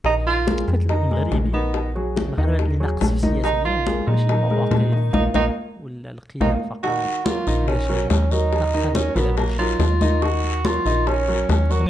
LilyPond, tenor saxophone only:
\new Staff \with { instrumentName = "Tenor saxophone" } { \time 4/4 \key ees \minor \tempo 4 = 142 ees'8 f'4 r8 ees'4 r8 ces'8~ | ces'8 r2. r8 | ees'8 f'4 ees'2~ ees'8 | ees'8 ees'8 r2 ees'8 r8 |
ges'4 f'4 des'4 des'8 ees'8~ | ees'4 des'8 ces'8 bes8 f'4. | ges'4 f'4 des'4 des'8 ges'8 | }